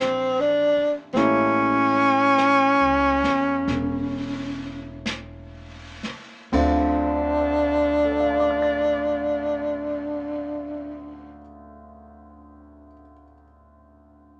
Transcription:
Already playing: A#1 E3 G3 A#3 C4 D4 E4
0.40 D4
0.77 muted upright bass stroke
1.13 A1 G3 A3 A#3 C4 C#4 E4, brush sweep, snare
2.38 brush sweep, snare, hi-hat pedal
2.80 C#2
3.23 E2, snare
3.67 E1, brush sweep, snare
5.06 brush sweep, snare, hi-hat pedal
6.03 muted upright bass stroke, snare
6.52 D2 D3 C4 D4 F4, kick, crash
6.57 D4
8.05 A4
8.12 D5
8.20 F5
8.30 A5
8.40 D6
8.50 F6
8.62 A6

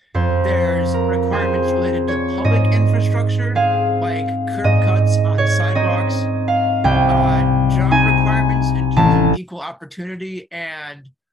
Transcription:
0.14 F2 C5
0.94 A#4
1.32 C4 G#4 C5
2.08 C#5
2.44 G#2 D#5
3.55 C4 G#4 F5
4.64 G#2 D#5
5.38 C#5
5.75 C4 D#4 D#5
6.48 F5
6.84 C2 G5
7.91 C4 D#4 G#5
8.96 A1 A5

